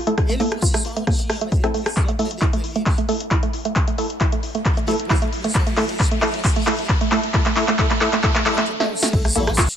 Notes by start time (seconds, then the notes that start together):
0.07 A3 E4 A4, closed hi-hat
0.18 kick, cross-stick, closed hi-hat
0.29 A3, closed hi-hat
0.40 A3 A#3 E4 A4, open hi-hat
0.52 cross-stick, closed hi-hat
0.62 F4, kick, closed hi-hat
0.74 A3, cross-stick, closed hi-hat
0.85 open hi-hat
0.97 A3, closed hi-hat
1.07 A#3, kick, cross-stick, closed hi-hat
1.19 closed hi-hat
1.30 A3, cross-stick, open hi-hat
1.41 A3, closed hi-hat
1.52 kick, closed hi-hat
1.64 A3 C4 E4 A4, cross-stick, closed hi-hat
1.74 A3, open hi-hat
1.86 cross-stick, closed hi-hat
1.97 kick, clap, closed hi-hat, riser
2.08 A3, closed hi-hat
2.19 A3 E4 A4, open hi-hat
2.31 closed hi-hat
2.41 E4, kick, clap, closed hi-hat
2.53 A3, closed hi-hat
2.64 open hi-hat
2.76 A3, closed hi-hat
2.86 kick, clap, closed hi-hat
2.98 A3, closed hi-hat
3.09 A3 E4 A4, open hi-hat
3.20 closed hi-hat
3.31 E4, kick, clap, closed hi-hat
3.43 A3, closed hi-hat
3.53 open hi-hat
3.65 A3, closed hi-hat
3.76 kick, clap, closed hi-hat
3.88 A3, closed hi-hat
3.98 A3 E4 A4, open hi-hat
4.10 closed hi-hat
4.21 E4, kick, clap, closed hi-hat
4.32 A3, closed hi-hat
4.43 open hi-hat
4.55 A3, closed hi-hat
4.65 kick, clap, closed hi-hat
4.77 A3, closed hi-hat
4.88 A3 E4 A4, open hi-hat
5.00 closed hi-hat
5.10 E4, kick, clap, closed hi-hat
5.22 A3, closed hi-hat
5.33 open hi-hat
5.44 A3, closed hi-hat
5.55 kick, clap, closed hi-hat
5.67 A3, closed hi-hat
5.77 A3 E4 A4, clap, open hi-hat
5.89 closed hi-hat
6.00 kick, clap, closed hi-hat
6.11 A3, closed hi-hat
6.22 A3 E4 A4, clap, open hi-hat
6.34 closed hi-hat
6.44 kick, clap, closed hi-hat
6.56 A3, closed hi-hat
6.67 A3 E4 A4, clap, open hi-hat
6.79 closed hi-hat
6.89 kick, clap, closed hi-hat
7.01 A3, closed hi-hat
7.12 A3 E4 A4, clap, open hi-hat
7.23 closed hi-hat
7.34 A3 E4 A4, kick, clap, closed hi-hat
7.46 A3, clap, closed hi-hat
7.56 A3 E4 A4, clap, open hi-hat
7.68 A3, clap, closed hi-hat
7.79 A3 E4 A4, kick, clap, closed hi-hat
7.91 A3, clap, closed hi-hat
8.01 A3 E4 A4, clap, open hi-hat
8.13 A3, clap, closed hi-hat
8.23 A3 E4 A4, kick, clap, closed hi-hat, swell
8.35 A3, clap, closed hi-hat
8.46 A3 E4 A4, clap, open hi-hat
8.58 A3, clap, closed hi-hat
8.80 A3, snare
9.03 A3, snare
9.13 kick, closed hi-hat, crash, sub drop
9.25 A3, cross-stick, closed hi-hat
9.35 A1 A3 A#3 E4 A4, open hi-hat
9.47 A1, cross-stick, closed hi-hat
9.58 F4, kick, clap, closed hi-hat